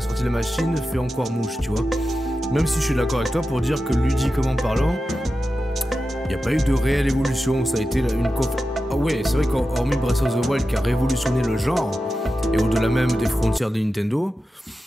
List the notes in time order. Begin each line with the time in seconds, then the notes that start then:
Already playing: A1 G4 A4 E5 G5 A5
0.09 G3, shaker
0.26 A4
0.43 shaker
0.58 C4, cross-stick, shaker
0.76 G4, shaker
0.92 C4, kick
1.09 shaker
1.25 G3, shaker
1.43 shaker
1.59 A1 A4, kick
1.76 E4, frame drum, shaker
1.92 cross-stick, shaker
2.09 shaker
2.26 C4
2.43 G3, shaker
2.58 A1 G3 G4, kick, shaker
2.76 shaker
3.10 shaker
3.25 cross-stick, shaker
3.43 G3, shaker
3.59 E4 G#4, kick
3.73 G3 A4, shaker
3.92 C2 A3, shaker
4.10 shaker
4.25 A1 A4, kick, frame drum
4.43 shaker
4.58 C5, cross-stick, shaker
4.76 A1, shaker
4.92 C5
5.09 G3, frame drum, shaker
5.25 A1 G3 B4, kick, shaker
5.43 G3, shaker
5.58 A4
5.76 shaker
5.92 C4 C5, cross-stick, shaker
6.09 G4, shaker
6.25 C4, kick
6.43 kick, shaker
6.58 A1 G3, shaker
6.76 shaker
6.92 G3, kick
7.09 C4, frame drum, shaker
7.25 C5, cross-stick, shaker
7.43 shaker
7.58 C2 E4
7.76 G3, shaker
7.89 A1 E3 G3 A3 D4 G4 B5 D6, kick, shaker
8.09 closed hi-hat, shaker
8.25 low woodblock
8.42 closed hi-hat, shaker
8.58 cross-stick, shaker
8.76 G3, low woodblock, shaker
8.90 E3 A3 D4 E4, kick
8.94 G4
9.09 G3, closed hi-hat, shaker
9.25 A1 B3, low woodblock, shaker
9.43 shaker
9.59 A1 B4, kick, frame drum
9.76 closed hi-hat, low woodblock, shaker
9.92 cross-stick, shaker
10.09 A1, closed hi-hat, shaker
10.25 D5, low woodblock
10.42 G3, closed hi-hat, frame drum, shaker
10.57 A1 E3 G3 A3 D4, kick, shaker
10.61 G4
10.76 G3, closed hi-hat, low woodblock, shaker
10.92 B4
11.10 closed hi-hat, shaker
11.25 D4, cross-stick, low woodblock, shaker
11.43 G4, shaker
11.57 E3 A3 D4 G4, kick
11.77 closed hi-hat, low woodblock, shaker
11.92 G3, shaker
12.10 shaker
12.25 A1 B4, kick, low woodblock
12.42 E4, closed hi-hat, frame drum, shaker
12.58 cross-stick, shaker
12.76 closed hi-hat, low woodblock, shaker
12.92 D4
13.09 G3, closed hi-hat, shaker
13.23 A1 E3 G3 A3 D4 G4, kick, low woodblock, shaker
13.43 closed hi-hat, shaker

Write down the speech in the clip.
sortie de la machine, fait encore mouche, tu vois. Même si je suis d'accord avec toi pour dire que ludiquement parlant, il n'y a pas eu de réelle évolution. Ça a été une, ah ouais, c'est vrai qu'hormis Breath of the Wild qui a révolutionné le genre, et au-delà même des frontières de Nintendo,